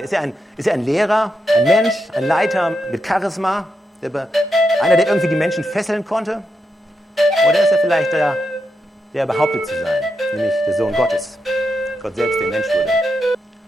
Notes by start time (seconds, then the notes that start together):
1.48 D5
1.65 E5
1.84 E5
2.13 D5
2.20 C5
4.34 D5
4.52 E5
4.69 E5
4.76 D5
4.83 E5
5.05 C5
7.18 D5
7.31 G5
7.36 E5
7.53 D5
7.89 C5
9.31 A4
9.67 C5
9.85 D5
10.02 E5
10.19 C5
10.37 D5
10.91 E5
11.09 D5
11.46 C5
12.18 A4
12.52 C5
12.69 D5
12.87 E5
13.03 C5
13.21 B4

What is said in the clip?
Ist er ein, ist er ein Lehrer, ein Mensch, ein Leiter mit Charisma, der, einer, der irgendwie die Menschen fesseln konnte? Oder ist er vielleicht der, der behauptet zu sein, nämlich der Sohn Gottes, Gott selbst, der Mensch wurde?